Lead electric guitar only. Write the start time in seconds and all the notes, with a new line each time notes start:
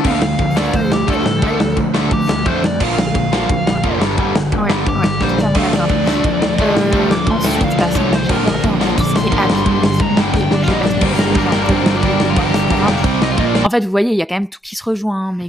0.08 F5
0.57 D5
0.75 C5
0.93 G4
1.10 A4
2.13 G4
2.48 C5
2.66 D5
2.83 F5
2.99 F5
4.89 G4
5.23 C5
5.41 D5
5.58 F5
5.76 D5
7.12 D6
7.30 C6
7.47 G5
7.64 F5
7.81 D5
7.97 C#5
8.15 C5
8.32 A#4
9.00 D6
9.17 C6
9.86 C6
10.02 A#5
10.19 G5
10.37 G5
10.54 D4 D5
10.63 F4 F5
10.71 D#4 D#5
10.80 D4 D5
11.05 C4 C5
11.13 A#3 A#4
11.38 A#3 A#4
11.63 D4 D5
11.71 C4 C5
11.97 D4 D5
12.30 F4 F5
12.39 G4 G5
12.86 F5
13.23 D#4 D#5
13.31 F4 F5
13.39 D#4 D#5
13.47 D4 D5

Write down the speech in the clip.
bien. Ça, et ouais, et pareil, euh, ça va, t'en as pour tous les budgets. Donc moi, j'adore. Ouais, ouais, totalement d'accord. Euh, ensuite, bah ça on l'a déjà abordé en vrai, tout ce qui est habits de maison et objets personnalisés, genre thé d'oreiller, peignoir, etc. En fait, vous voyez, il y a quand même tout qui se rejoint, hein, mais